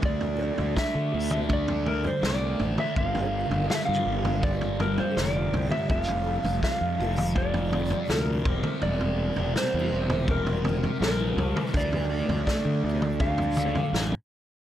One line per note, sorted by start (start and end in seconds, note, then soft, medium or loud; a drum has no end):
0.02 0.50 D2 medium
0.02 0.74 D3 medium
0.02 2.93 F3 medium
0.02 0.58 A3 medium
0.02 2.93 D4 medium
0.02 0.57 D4 medium
0.02 2.93 A4 medium
0.02 0.74 D5 loud
0.02 kick medium
0.02 floor tom medium
0.21 floor tom medium
0.58 0.74 D2 medium
0.58 0.75 A3 medium
0.58 0.77 D4 medium
0.58 floor tom medium
0.75 1.12 D3 medium
0.75 1.13 A3 medium
0.75 1.15 D4 loud
0.75 1.53 E5 medium
0.75 kick medium
0.75 snare medium
0.95 1.11 D3 medium
1.13 2.07 D2 medium
1.13 1.47 D3 medium
1.13 1.31 A3 medium
1.13 1.30 D4 medium
1.31 muted distorted electric guitar stroke soft
1.31 mid tom medium
1.49 1.83 D3 medium
1.49 1.69 A3 medium
1.49 1.66 D4 medium
1.49 kick loud
1.49 floor tom medium
1.53 1.89 D5 medium
1.68 1.85 A3 medium
1.68 1.86 D4 medium
1.68 floor tom medium
1.85 2.21 D3 medium
1.85 2.04 A3 medium
1.85 2.03 D4 medium
1.85 2.06 A#4 medium
1.85 mid tom medium
2.04 2.25 C5 medium
2.04 muted distorted electric guitar stroke soft
2.04 floor tom medium
2.22 2.54 C2 medium
2.22 2.94 D3 medium
2.22 2.78 A3 medium
2.22 2.76 D4 medium
2.22 snare medium
2.26 2.79 D5 medium
2.60 2.75 A1 medium
2.60 floor tom medium
2.77 2.95 A3 soft
2.77 2.94 D4 medium
2.77 2.97 E5 medium
2.77 mid tom medium
2.95 3.43 G1 medium
2.95 3.67 G2 medium
2.95 3.52 D3 medium
2.95 8.41 G3 medium
2.95 3.52 G3 medium
2.95 8.41 F4 medium
2.95 5.86 A#4 medium
2.95 3.70 F5 medium
2.95 kick medium
2.95 floor tom medium
3.15 floor tom medium
3.50 3.66 G1 medium
3.50 3.69 D3 medium
3.50 3.70 G3 medium
3.50 floor tom medium
3.68 4.04 G2 medium
3.68 4.05 D3 loud
3.68 4.06 G3 medium
3.68 3.75 F5 medium
3.68 snare medium
3.75 3.83 E5 medium
3.85 4.04 G2 medium
3.85 4.46 F5 medium
4.05 4.99 G1 medium
4.05 4.40 G2 medium
4.05 4.24 D3 medium
4.05 4.24 G3 medium
4.24 muted distorted electric guitar stroke soft
4.24 floor tom medium
4.24 mid tom medium
4.41 4.77 G2 medium
4.41 4.61 D3 medium
4.41 4.60 G3 medium
4.41 4.81 D5 medium
4.41 kick medium
4.41 floor tom medium
4.60 4.79 D3 medium
4.60 4.80 G3 medium
4.60 floor tom medium
4.79 5.14 G2 medium
4.79 4.97 D3 medium
4.79 4.97 G3 medium
4.79 4.99 A#4 medium
4.79 floor tom medium
4.79 mid tom medium
4.98 5.18 C5 medium
4.98 muted distorted electric guitar stroke soft
4.98 floor tom medium
5.15 5.48 F1 medium
5.15 5.87 G2 medium
5.15 5.71 D3 medium
5.15 5.70 G3 loud
5.15 5.71 D5 medium
5.15 snare medium
5.53 5.68 C2 medium
5.53 floor tom medium
5.71 5.88 D3 soft
5.71 5.91 G3 medium
5.71 5.90 E5 medium
5.71 mid tom medium
5.89 6.37 F1 medium
5.89 6.61 F2 medium
5.89 6.45 C3 medium
5.89 6.42 F3 medium
5.89 6.02 E5 medium
5.89 8.43 A5 medium
5.89 kick loud
5.89 floor tom medium
6.02 6.63 F5 medium
6.08 floor tom medium
6.43 6.60 F1 medium
6.43 6.62 C3 medium
6.43 6.62 F3 medium
6.43 floor tom medium
6.62 6.96 F2 loud
6.62 6.98 C3 medium
6.62 6.98 F3 loud
6.62 7.39 F5 medium
6.62 kick medium
6.62 snare medium
6.81 6.97 F2 medium
6.98 7.93 F1 medium
6.98 7.34 F2 medium
6.98 7.17 C3 medium
6.98 7.16 F3 medium
7.18 muted distorted electric guitar stroke soft
7.18 mid tom medium
7.35 7.69 F2 medium
7.35 7.55 C3 medium
7.35 7.53 F3 medium
7.35 8.12 D5 medium
7.35 kick medium
7.35 floor tom medium
7.54 7.71 C3 medium
7.54 7.72 F3 medium
7.54 floor tom medium
7.71 8.07 F2 medium
7.71 7.89 C3 medium
7.71 7.89 F3 medium
7.71 mid tom medium
7.90 muted distorted electric guitar stroke soft
7.90 floor tom medium
8.09 8.40 D2 medium
8.09 8.43 F2 medium
8.09 8.44 C3 medium
8.09 8.44 F3 medium
8.09 8.85 A#4 medium
8.09 snare medium
8.45 8.61 E1 medium
8.45 8.79 C3 medium
8.45 11.72 E3 medium
8.45 8.64 G3 medium
8.45 11.71 C4 medium
8.45 8.61 C4 medium
8.45 11.72 A#4 medium
8.45 kick medium
8.45 floor tom medium
8.62 8.80 G3 soft
8.62 8.82 C4 medium
8.62 mid tom medium
8.81 9.29 E1 medium
8.81 9.53 C3 medium
8.81 9.37 G3 medium
8.81 9.36 C4 medium
8.81 9.57 D5 medium
8.81 floor tom medium
9.01 floor tom medium
9.36 9.53 E1 medium
9.36 9.55 G3 medium
9.36 9.56 C4 medium
9.36 floor tom medium
9.55 9.90 C3 medium
9.55 9.91 G3 loud
9.55 9.91 C4 loud
9.55 10.25 C5 medium
9.55 snare medium
9.74 9.89 E2 medium
9.91 10.85 E1 medium
9.91 10.25 C3 medium
9.91 10.09 G3 medium
9.91 10.09 C4 medium
10.10 muted distorted electric guitar stroke soft
10.10 floor tom medium
10.10 mid tom medium
10.27 10.62 C3 medium
10.27 10.46 G3 medium
10.27 10.44 C4 medium
10.27 kick loud
10.27 floor tom medium
10.31 10.99 A#4 medium
10.45 10.63 G3 soft
10.45 10.64 C4 medium
10.45 floor tom medium
10.63 10.98 C3 medium
10.63 10.82 G3 medium
10.63 10.81 C4 medium
10.63 floor tom medium
10.63 mid tom medium
10.82 muted distorted electric guitar stroke soft
10.82 floor tom medium
11.00 11.32 A#1 medium
11.00 11.71 C3 medium
11.00 11.56 G3 medium
11.00 11.54 C4 loud
11.00 11.71 A#4 medium
11.00 snare medium
11.37 11.53 C#2 medium
11.37 floor tom medium
11.56 11.73 G3 medium
11.56 11.72 C4 medium
11.56 mid tom medium
11.74 12.21 D2 medium
11.74 12.46 D3 medium
11.74 14.15 F3 medium
11.74 12.30 A3 medium
11.74 14.15 D4 medium
11.74 12.28 D4 medium
11.74 14.15 A4 medium
11.74 12.46 D5 medium
11.74 kick medium
11.74 floor tom medium
11.93 floor tom medium
12.29 12.44 D2 medium
12.29 12.47 A3 medium
12.29 12.48 D4 medium
12.29 floor tom medium
12.47 12.82 D3 medium
12.47 12.83 A3 loud
12.47 12.85 D4 loud
12.47 13.22 D5 medium
12.47 kick medium
12.47 snare medium
12.65 12.81 D3 medium
12.83 13.77 D2 medium
12.83 13.18 D3 medium
12.83 13.01 A3 medium
12.83 13.01 D4 medium
13.02 muted distorted electric guitar stroke soft
13.02 mid tom medium
13.19 13.55 D3 medium
13.19 13.39 A3 medium
13.19 13.37 D4 medium
13.19 14.15 F5 medium
13.19 kick medium
13.19 floor tom medium
13.38 13.56 A3 medium
13.38 13.57 D4 medium
13.38 floor tom medium
13.56 13.92 D3 medium
13.56 13.75 A3 medium
13.56 13.74 D4 medium
13.56 mid tom medium
13.75 muted distorted electric guitar stroke soft
13.75 floor tom medium
13.93 14.15 A1 medium
13.93 14.15 D3 medium
13.93 14.15 A3 medium
13.93 14.15 D4 medium
13.93 snare medium
14.12 high tom medium